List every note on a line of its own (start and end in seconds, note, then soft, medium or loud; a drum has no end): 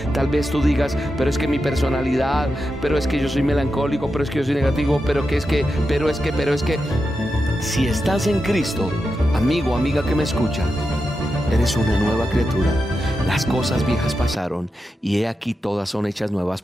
0.03 0.12 D2 medium
0.03 0.11 D2 medium
0.03 2.33 D4 medium
0.03 0.89 D4 loud
0.03 0.11 F4 medium
0.03 2.29 A4 medium
0.03 0.11 D5 medium
0.03 4.57 E5 medium
0.03 4.37 E5 medium
0.03 4.29 E5 medium
0.03 taiko loud
0.18 0.24 D2 medium
0.18 0.27 D3 medium
0.18 0.25 F4 medium
0.18 0.26 D5 soft
0.18 taiko low soft
0.33 0.39 D2 medium
0.33 0.42 D2 medium
0.33 0.40 D2 medium
0.33 0.39 F4 soft
0.33 0.39 D5 soft
0.47 0.56 D2 medium
0.62 0.70 D2 medium
0.62 0.68 D2 medium
0.62 0.67 F4 medium
0.62 0.68 D5 medium
0.62 taiko medium
0.76 0.85 D2 medium
0.76 0.82 D2 soft
0.76 0.82 F4 soft
0.76 0.82 D5 medium
0.76 taiko low soft
0.90 0.99 D2 medium
0.90 0.96 D2 medium
0.90 0.97 D2 medium
0.90 1.19 E4 medium
0.90 0.96 F4 medium
0.90 0.98 D5 medium
1.04 1.10 D2 medium
1.04 1.13 D3 medium
1.04 1.10 F4 soft
1.04 1.12 D5 soft
1.04 taiko low soft
1.18 1.27 D2 medium
1.18 1.25 D2 medium
1.18 2.33 F4 medium
1.18 1.24 F4 medium
1.18 1.25 D5 medium
1.18 taiko medium
1.33 1.41 D2 medium
1.33 1.40 D2 soft
1.33 1.39 F4 medium
1.33 1.39 D5 medium
1.47 1.53 D2 medium
1.47 1.54 D2 medium
1.47 1.55 D3 medium
1.47 1.53 F4 medium
1.47 1.54 D5 soft
1.47 taiko low medium
1.61 1.70 D3 medium
1.61 taiko low soft
1.75 1.84 D2 medium
1.75 1.82 D2 medium
1.75 1.83 D2 medium
1.75 1.82 F4 medium
1.75 1.82 D5 medium
1.75 taiko medium
1.90 1.99 D2 medium
2.04 2.13 D2 medium
2.19 2.27 D2 medium
2.19 2.25 D2 soft
2.19 2.25 F4 soft
2.19 2.25 D5 medium
2.31 2.42 C2 medium
2.31 2.39 C2 medium
2.31 3.47 C4 medium
2.31 4.61 E4 medium
2.31 3.47 G4 medium
2.31 3.44 G4 medium
2.31 2.39 G4 medium
2.31 2.41 E5 medium
2.31 taiko medium
2.47 2.53 C2 soft
2.47 2.56 C3 medium
2.47 2.53 G4 soft
2.47 2.55 E5 soft
2.61 2.67 C2 soft
2.61 2.70 C2 medium
2.61 2.68 C2 soft
2.61 2.67 G4 soft
2.61 2.69 E5 soft
2.76 2.85 C2 medium
2.90 2.96 C2 medium
2.90 2.99 C2 medium
2.90 2.97 C2 medium
2.90 2.96 G4 medium
2.90 2.97 E5 medium
2.90 taiko medium
3.04 3.13 C2 medium
3.04 3.10 C2 soft
3.04 3.10 G4 medium
3.04 3.11 E5 soft
3.19 3.27 C2 medium
3.19 3.25 C2 soft
3.19 3.25 G4 soft
3.19 3.27 E5 soft
3.33 3.39 C2 soft
3.33 3.42 C3 medium
3.33 3.39 G4 soft
3.33 3.41 E5 soft
3.46 3.54 A1 medium
3.46 3.56 A2 medium
3.46 4.57 E3 medium
3.46 4.04 C#4 medium
3.46 4.60 A4 medium
3.46 4.29 A4 medium
3.46 3.54 A4 medium
3.46 taiko medium
3.50 3.55 E5 medium
3.61 3.69 A1 soft
3.61 3.70 A2 medium
3.61 3.68 A4 soft
3.61 3.70 E5 soft
3.76 3.83 A1 soft
3.76 3.84 A3 medium
3.76 3.82 A4 soft
3.76 3.84 E5 soft
3.90 3.99 A3 medium
4.04 4.11 A1 medium
4.04 4.13 A2 medium
4.04 4.11 A4 medium
4.04 4.12 E5 medium
4.04 taiko medium
4.18 4.27 A2 medium
4.32 4.41 A2 medium
4.46 4.54 A1 soft
4.46 4.55 A2 medium
4.46 4.53 A4 soft
4.46 4.55 E5 soft
4.60 4.70 D2 medium
4.60 4.68 D2 medium
4.60 4.67 D3 medium
4.60 9.15 E3 medium
4.60 4.82 D4 medium
4.60 9.15 D4 medium
4.60 4.81 E4 medium
4.60 4.68 F4 medium
4.60 9.15 A4 medium
4.60 6.87 D5 medium
4.60 4.68 D5 medium
4.60 5.16 D5 medium
4.60 5.14 D6 medium
4.60 taiko loud
4.75 4.84 D2 medium
4.75 4.82 D3 medium
4.75 4.82 D4 medium
4.75 4.82 C5 soft
4.90 4.96 D2 medium
4.90 4.96 D3 soft
4.90 4.99 D3 medium
4.90 4.96 F4 soft
4.90 4.96 D5 soft
5.04 5.13 D2 medium
5.04 5.11 D3 medium
5.04 5.10 F4 medium
5.04 5.10 D5 medium
5.04 taiko medium
5.18 5.27 D2 medium
5.18 5.25 D2 medium
5.18 5.25 D3 soft
5.18 5.25 D4 medium
5.18 5.25 C5 medium
5.18 5.75 E5 medium
5.18 5.76 E6 medium
5.32 5.41 D2 medium
5.32 5.39 D3 medium
5.32 5.39 F4 medium
5.32 5.39 D5 medium
5.32 taiko low soft
5.47 5.56 D2 medium
5.47 5.53 D2 medium
5.47 5.53 D3 medium
5.47 5.53 F4 medium
5.47 5.54 D5 medium
5.47 taiko medium
5.62 5.70 D3 medium
5.62 5.68 D3 medium
5.62 5.68 D4 medium
5.62 5.68 C5 soft
5.62 taiko low soft
5.75 5.82 D2 medium
5.75 5.85 D2 medium
5.75 5.82 D3 medium
5.75 5.96 D4 medium
5.75 5.96 E4 medium
5.75 5.82 F4 medium
5.75 5.82 D5 medium
5.75 6.92 F5 medium
5.75 6.88 F6 medium
5.75 taiko medium
5.91 5.99 D2 medium
6.04 6.10 D2 medium
6.04 6.11 D2 medium
6.04 6.14 D2 medium
6.04 6.10 D3 medium
6.04 6.10 F4 medium
6.04 6.10 D5 medium
6.04 taiko low medium
6.19 6.28 D2 loud
6.19 6.25 D3 medium
6.19 6.24 F4 medium
6.19 6.25 D5 medium
6.32 6.38 D2 medium
6.32 6.42 D2 medium
6.32 6.39 D3 medium
6.32 6.38 D4 medium
6.32 6.39 C5 medium
6.46 6.56 D3 medium
6.46 6.54 D3 medium
6.46 6.53 F4 medium
6.46 6.52 D5 medium
6.46 taiko low soft
6.61 6.67 D2 medium
6.61 6.71 D2 medium
6.61 6.68 D3 medium
6.61 6.67 F4 medium
6.61 6.67 D5 medium
6.76 6.82 D3 medium
6.76 6.86 D3 medium
6.76 6.82 D4 medium
6.76 6.82 C5 medium
6.89 6.96 A1 medium
6.89 6.99 A2 medium
6.89 6.96 A2 medium
6.89 7.10 C#4 medium
6.89 6.95 E4 medium
6.89 7.10 E4 medium
6.89 6.95 C#5 medium
6.89 9.20 C#5 medium
6.89 8.02 A5 loud
6.89 8.05 A6 loud
6.89 taiko loud
7.04 7.11 A2 medium
7.04 7.13 A2 medium
7.04 7.10 D4 soft
7.04 7.10 A#4 medium
7.18 7.24 A1 medium
7.18 7.25 A1 medium
7.18 7.26 A2 medium
7.18 7.27 A3 medium
7.18 7.24 E4 medium
7.18 7.24 C#5 soft
7.32 7.42 A2 loud
7.32 7.40 A2 medium
7.32 7.38 E4 medium
7.32 7.38 C#5 medium
7.32 taiko medium
7.47 7.53 A1 medium
7.47 7.54 A1 medium
7.47 7.56 A2 medium
7.47 7.54 A2 medium
7.47 7.53 D4 soft
7.47 7.53 A#4 medium
7.61 7.70 A2 medium
7.61 7.68 A2 medium
7.61 7.67 E4 medium
7.61 7.67 C#5 medium
7.61 taiko low medium
7.75 7.82 A1 medium
7.75 7.84 A2 medium
7.75 7.82 A2 medium
7.75 7.81 E4 medium
7.75 7.81 C#5 medium
7.75 taiko medium
7.89 7.97 A2 medium
7.89 7.99 A3 medium
7.89 7.95 D4 medium
7.89 7.95 A#4 medium
7.89 taiko low medium
8.04 8.10 A1 medium
8.04 8.11 A1 medium
8.04 8.13 A2 loud
8.04 8.11 A2 medium
8.04 8.24 C#4 medium
8.04 8.24 E4 medium
8.04 8.10 E4 medium
8.04 8.10 C#5 medium
8.04 8.91 E5 medium
8.04 8.90 E6 medium
8.04 taiko medium
8.19 8.28 A2 medium
8.32 8.39 A1 medium
8.32 8.40 A1 medium
8.32 8.42 A2 medium
8.32 8.39 A2 medium
8.32 8.38 E4 medium
8.32 8.38 C#5 medium
8.32 taiko low medium
8.46 8.53 A2 medium
8.46 8.56 A2 loud
8.46 8.53 E4 medium
8.46 8.52 C#5 medium
8.61 8.67 A1 soft
8.61 8.68 A1 medium
8.61 8.70 A2 medium
8.61 8.68 A2 medium
8.61 8.67 D4 medium
8.61 8.67 A#4 medium
8.75 8.83 A2 medium
8.75 8.85 A3 medium
8.75 8.81 E4 medium
8.75 8.81 C#5 medium
8.75 taiko low soft
8.89 8.96 A1 medium
8.89 8.96 A2 medium
8.89 8.99 A2 medium
8.89 8.96 E4 medium
8.89 9.19 C#5 medium
8.89 8.96 C#5 medium
8.89 9.18 C#6 medium
9.04 9.11 A2 medium
9.04 9.14 A3 medium
9.04 9.10 D4 medium
9.04 9.10 A#4 medium
9.18 9.25 D2 medium
9.18 9.28 D2 loud
9.18 9.25 D3 medium
9.18 13.73 E3 medium
9.18 9.40 A3 medium
9.18 13.72 D4 medium
9.18 9.40 E4 medium
9.18 9.24 F4 medium
9.18 11.44 A4 medium
9.18 9.24 D5 medium
9.18 11.48 D5 medium
9.18 9.75 D5 medium
9.18 9.74 D6 medium
9.18 taiko loud
9.33 9.42 D2 medium
9.33 9.40 D3 medium
9.33 9.39 D4 medium
9.33 9.39 C5 medium
9.48 9.53 D2 medium
9.48 9.54 D2 medium
9.48 9.57 D3 medium
9.48 9.54 D3 medium
9.48 9.54 F4 medium
9.48 9.54 D5 medium
9.62 9.71 D2 medium
9.62 9.68 D3 medium
9.62 9.67 F4 medium
9.62 9.68 D5 medium
9.62 taiko medium
9.74 9.82 D2 medium
9.74 9.85 D2 medium
9.74 9.83 D2 medium
9.74 9.83 D3 medium
9.74 9.82 D4 medium
9.74 9.82 C5 medium
9.74 10.32 E5 medium
9.74 10.32 E6 medium
9.91 9.99 D2 medium
9.91 9.96 D3 medium
9.91 9.97 F4 medium
9.91 9.97 D5 medium
9.91 taiko low medium
10.04 10.10 D2 medium
10.04 10.13 D2 loud
10.04 10.11 D2 medium
10.04 10.10 D3 medium
10.04 10.11 F4 medium
10.04 10.11 D5 medium
10.04 taiko medium
10.19 10.27 D3 medium
10.19 10.25 D3 medium
10.19 10.25 D4 medium
10.19 10.25 C5 medium
10.19 taiko low medium
10.32 10.39 D2 medium
10.32 10.42 D2 loud
10.32 10.40 D2 medium
10.32 10.39 D3 medium
10.32 10.54 A3 medium
10.32 10.54 E4 medium
10.32 10.39 F4 medium
10.32 10.39 D5 medium
10.32 11.47 F5 medium
10.32 11.47 F6 loud
10.32 taiko medium
10.48 10.56 D2 medium
10.61 10.70 D2 medium
10.61 10.68 D2 medium
10.61 10.69 D2 medium
10.61 10.67 D3 medium
10.61 10.68 F4 medium
10.61 10.68 D5 medium
10.61 taiko low medium
10.76 10.85 D2 loud
10.76 10.81 D3 medium
10.76 10.82 F4 medium
10.76 10.82 D5 medium
10.89 10.98 D2 medium
10.89 10.96 D2 medium
10.89 10.98 D2 medium
10.89 10.95 D3 medium
10.89 10.96 D4 medium
10.89 10.97 C5 medium
11.04 11.10 D3 medium
11.04 11.13 D3 medium
11.04 11.11 F4 medium
11.04 11.11 D5 medium
11.04 taiko low soft
11.17 11.27 D2 loud
11.17 11.24 D2 medium
11.17 11.26 D2 medium
11.17 11.23 D3 medium
11.17 11.25 F4 medium
11.17 11.25 D5 medium
11.33 11.39 D3 medium
11.33 11.42 D3 medium
11.33 11.39 D4 medium
11.33 11.40 C5 medium
11.47 11.53 C2 medium
11.47 11.56 C2 loud
11.47 11.54 C2 medium
11.47 11.53 C3 loud
11.47 11.68 G3 medium
11.47 11.67 E4 medium
11.47 11.54 E4 medium
11.47 13.77 G4 medium
11.47 13.77 C5 medium
11.47 11.54 E5 medium
11.47 12.60 A5 loud
11.47 12.62 A6 loud
11.47 taiko loud
11.61 11.71 C2 medium
11.61 11.67 C3 medium
11.61 11.68 D4 medium
11.61 11.68 D5 medium
11.75 11.81 C2 medium
11.75 11.83 C2 medium
11.75 11.81 C3 medium
11.75 11.85 C3 medium
11.75 11.83 E4 medium
11.75 11.83 E5 medium
11.90 11.99 C2 loud
11.90 11.96 C3 loud
11.90 11.97 E4 medium
11.90 11.97 E5 medium
11.90 taiko medium
12.03 12.09 C2 medium
12.03 12.14 C2 medium
12.03 12.11 C2 medium
12.03 12.10 C3 medium
12.03 12.11 D4 medium
12.03 12.11 D5 medium
12.18 12.28 C2 medium
12.18 12.24 C3 medium
12.18 12.25 E4 medium
12.18 12.25 E5 medium
12.18 taiko low medium
12.32 12.38 C2 loud
12.32 12.42 C2 medium
12.32 12.40 C2 medium
12.32 12.38 C3 loud
12.32 12.40 E4 loud
12.32 12.39 E5 loud
12.32 taiko medium
12.47 12.53 C3 medium
12.47 12.56 C3 medium
12.47 12.53 D4 medium
12.47 12.53 D5 medium
12.47 taiko low medium
12.61 12.70 C2 loud
12.61 12.68 C2 medium
12.61 12.67 C3 loud
12.61 12.82 G3 medium
12.61 12.67 E4 loud
12.61 12.82 E4 medium
12.61 12.67 E5 medium
12.61 13.46 G5 medium
12.61 13.48 G6 loud
12.61 taiko medium
12.76 12.85 C2 medium
12.90 12.99 C2 medium
12.90 12.97 C2 medium
12.90 12.96 C3 medium
12.90 12.95 E4 medium
12.90 12.96 E5 medium
12.90 taiko low medium
13.04 13.13 C2 loud
13.04 13.10 C3 loud
13.04 13.10 E4 medium
13.04 13.10 E5 loud
13.19 13.27 C2 medium
13.19 13.25 C2 medium
13.19 13.25 C3 medium
13.19 13.25 D4 medium
13.19 13.25 D5 medium
13.19 taiko low-mid medium
13.33 13.42 C3 medium
13.33 13.39 C3 medium
13.33 13.39 E4 medium
13.33 13.39 E5 medium
13.33 taiko mid medium
13.46 13.53 C2 loud
13.46 13.56 C2 loud
13.46 13.53 C2 loud
13.46 13.53 C3 loud
13.46 13.54 E4 medium
13.46 13.75 E5 loud
13.46 13.53 E5 medium
13.46 13.76 E6 loud
13.46 taiko high medium
13.61 13.70 C3 medium
13.61 13.68 C3 medium
13.61 13.68 D4 medium
13.61 13.68 D5 medium
13.61 taiko low loud
13.75 13.82 D2 loud
13.75 13.85 D2 loud
13.75 13.82 D2 loud
13.75 13.82 D3 loud
13.75 14.35 E3 medium
13.75 13.97 E3 medium
13.75 14.35 D4 medium
13.75 13.97 D4 medium
13.75 13.82 F4 loud
13.75 14.35 A4 medium
13.75 14.35 D5 medium
13.75 14.33 D5 loud
13.75 13.82 D5 loud
13.75 14.33 D6 loud
13.75 taiko loud
13.90 13.99 D2 medium
13.90 13.97 D3 medium
13.90 13.96 D4 medium
13.90 13.96 C5 medium
14.04 14.11 D2 medium
14.04 14.13 D3 medium
14.04 14.11 D3 medium
14.04 14.11 F4 medium
14.04 14.11 D5 medium
14.18 14.27 D2 loud
14.18 14.25 D3 loud
14.18 14.24 F4 loud
14.18 14.24 D5 loud
14.18 taiko medium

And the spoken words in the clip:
Tal vez tú digas, pero es que mi personalidad, pero es que yo soy melancólico, pero es que yo soy negativo, pero que es que, pero es que, pero es que, si estás en Cristo, amigo, amiga que me escuchas, eres una nueva criatura. Las cosas viejas pasaron y he aquí todas son hechas nuevas.